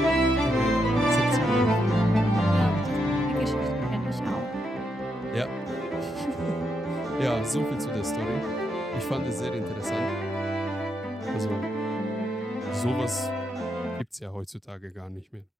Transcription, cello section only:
X:1
M:3/4
L:1/8
Q:1/4=129
K:C
V:1 name="Cello section" clef=bass
C,2 A,,2 B,,2 | A,,2 A,,2 G,,2 | C,2 D,2 B,,2 | C,, C,, C,, C,, C,, C,, |
E,, E,, E,, E,, E,, E,, | D,, D,, D,, D,, D,, D,, | F,, F,, F,, F,, F,, F,, | G,,6 |
A,,6 | G,,4 F,,2 |]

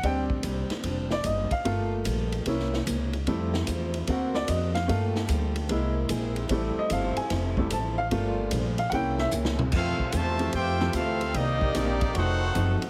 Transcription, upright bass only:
X:1
M:4/4
L:1/8
Q:"Swing" 1/4=149
K:F
V:1 name="Upright bass" clef=bass
D,,2 C,, z F,,,2 _G,,, z | G,,,2 B,,,2 C,,2 _D,,2 | F,,2 E,,2 D,,2 ^E,,2 | G,,2 D,,2 C,,2 B,,,2 |
A,,, z G,,, z F,,,2 A,,,2 | G,,,2 B,,,2 C,,2 _D,,2 | F,, z E,,2 F,,2 D,,2 | C,,2 B,,,2 F,,,2 _G,,, z |]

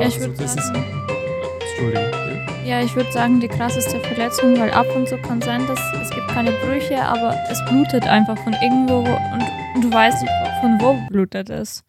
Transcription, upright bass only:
X:1
M:4/4
L:1/8
Q:1/4=173
K:F
V:1 name="Upright bass" clef=bass
C,,3 G,,3 F,,2- | F,,3 C,,3 C,,2- | C,,3 G,,3 F,,2- | F,,3 C,,3 C,,2- |
C,,3 G,,3 F,,2- | F,,3 C,,3 C,,2- | C,,3 G,,3 F,,2- | F,,3 F,,3 C,,2 |]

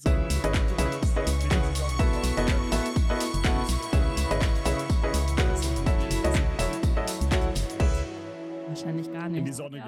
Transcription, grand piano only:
X:1
M:4/4
L:1/16
Q:"Swing 16ths" 1/4=124
K:C#m
V:1 name="Grand piano"
[C,EGBce]3 [C,EGBcd]3 [C,EGBce] z2 [C,EGBcd] z2 [C,EGBcf] z3 | [B,EFABe]3 [B,EFABd]3 [B,EFABe] z2 [B,EFABd] z2 [B,EFABf] z3 | [C,EGBce]3 [C,EGBcd]3 [C,EGBce] z2 [C,EGBcd] z2 [F,EGBcf] z3 | [F,EFAce]3 [F,EFAcd]3 [F,EFAce] z2 [F,EFAcd] z2 [F,EFAcf] z3 |
[EGBce]2 z12 z2 |]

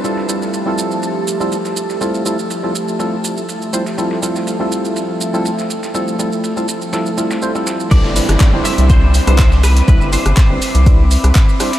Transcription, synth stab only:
X:1
M:4/4
L:1/16
Q:"Swing 16ths" 1/4=122
K:C
V:1 name="Synth stab"
[G,CEFA]2 [G,CEFA]3 [G,CEFA]6 [G,CEFA] z4 | [G,CEFA]2 [G,CEFA] z2 [G,CEFA] z2 [G,CEFA] z4 z [G,CEFc] z | [G,CEFA]2 [G,CEFA]3 [G,CEFA]6 [G,CEFA] z4 | [G,CEFA]2 [G,CEFA] z2 [G,CEFA] z2 [G,CEFA] z [G,CEFA]2 [G,CEFc] [G,CEFA]3 |
[G,CDEB]2 [G,CDEB]3 [G,CDEc]6 [G,CDEB] z4 | [G,CDEB]2 [G,CDEB] z2 [G,CDEB] z2 [G,CDEB] z4 z [G,CDEc] z |]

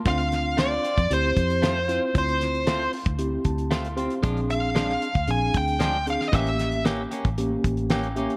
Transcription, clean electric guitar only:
X:1
M:4/4
L:1/8
Q:1/4=114
K:Dm
V:1 name="Clean electric guitar"
[A,CF] z [A,CF] [CF] z2 [A,CF] [CF] | z2 [A,CF] z3 [A,CF] [CF] | [F,_A,DF] z [F,A,DF] z3 [F,A,DF] z | [E,B,^CG] z [E,B,CG] [B,CG] z2 [E,B,CG] [B,CG] |]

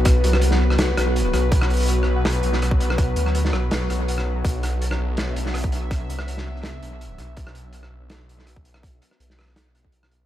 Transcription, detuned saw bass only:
X:1
M:4/4
L:1/8
Q:1/4=164
K:Bphr
V:1 name="Detuned saw bass" clef=bass
B,,, C,,4 B,,,2 B,,, | B,,,3 B,,,2 B,,,3- | B,,, D,,2 B,,,2 B,,,3 | B,,,3 B,,,2 B,,,3- |
B,,, C,,4 B,,,2 B,,, | B,,,3 B,,,2 B,,,3- | B,,, z B,,,6 |]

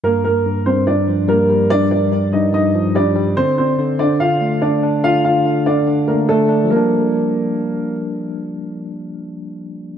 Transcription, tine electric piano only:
X:1
M:4/4
L:1/8
Q:1/4=144
K:Gm
V:1 name="Tine electric piano" clef=bass
G,,2 G,, G,, G,, F, G, G, | G,,2 G,, G,, G,, F, G, G, | D,2 D, D, D, A, D D | D,2 D, D, D, A, D D |
[F,G,B,D]8- | [F,G,B,D]8 |]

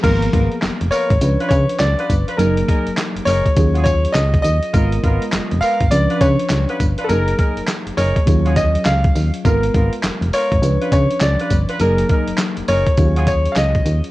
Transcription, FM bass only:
X:1
M:4/4
L:1/16
Q:"Swing 16ths" 1/4=102
K:G#dor
V:1 name="FM bass" clef=bass
G,,,2 G,,, z E,,, E,,, z G,,, C,, z C, z C,, z =G,,, z | F,,,2 z F,,, z F,,, F,,, z D,,4 C,,2 D,, z | G,,,2 G,,, z E,,, E,,, z G,,, C,, z C, z C,, z =G,,, z | F,,,2 z F,,, z F,,, F,,, z D,,4 C,,2 D,, z |
G,,,2 G,,, z E,,, E,,, z G,,, C,, z C, z C,, z =G,,, z | F,,,2 z F,,, z F,,, F,,, z D,,4 C,,2 D,, z |]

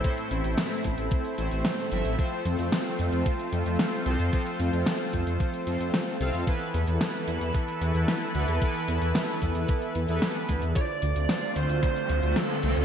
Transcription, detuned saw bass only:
X:1
M:4/4
L:1/16
Q:1/4=112
K:Ephr
V:1 name="Detuned saw bass" clef=bass
z2 A,,, A,,, z2 A,,, A,,, z2 A,,, A,,, z2 G,,, A,,, | z2 F,, F,, z2 F,, F,, z2 F,, F,, z2 C,, F,, | z2 F,, F,, z2 F,, F,, z2 F,, F,, z2 C,, F,, | z2 E,, E,, z2 E,, E,, z2 E,, E,, z2 D,, E,, |
z2 E,, E,, z2 E,, E,, z2 E,, E,, z2 D,, E,, | z2 D,, D,, z2 D,, D,, z2 D,, D,, z2 C,, D,, |]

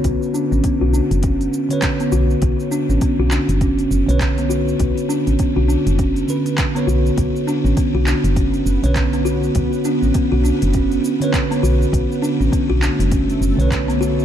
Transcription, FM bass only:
X:1
M:4/4
L:1/16
Q:"Swing 16ths" 1/4=101
K:Bm
V:1 name="FM bass" clef=bass
B,,, z2 A,,, z B,,, z F,,,3 z4 B,,, z | B,,, z2 A,,, z B,,, z F,,,3 F,,, B,,,4- B,,, | B,,, z2 A,,, z B,,, z F,,,3 z4 B,,, z | B,,, z2 A,,, z B,,, z F,,,3 F,,, B,,,4- B,,, |
B,,, z2 A,,, z B,,, z F,,,3 z4 B,,, z | B,,, z2 A,,, z B,,, z F,,,3 F,,, B,,,4- B,,, |]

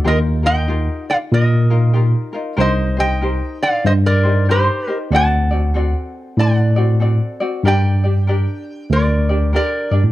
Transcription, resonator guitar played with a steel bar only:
X:1
M:4/4
L:1/16
Q:"Swing" 1/4=95
K:Gm
V:1 name="Resonator guitar played with a steel bar"
[Be]2 [eg]4 [df]2 [Be]6 z2 | [ce]2 [eg]4 [df]2 [ce] [Bd]3 [Gc]3 z | [^fa]8 [df]8 | [dg]8 [Bd]4 [Bd]3 z |]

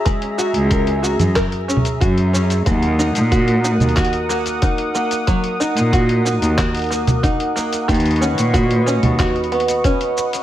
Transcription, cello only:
X:1
M:4/4
L:1/16
Q:1/4=92
K:D#phr
V:1 name="Cello" clef=bass
z3 C,,3 z F,, z4 F,,3 z | D,,2 z A,,3 z D,, z8 | z3 A,,3 z D,, z8 | D,,2 z A,,3 z D,, z8 |]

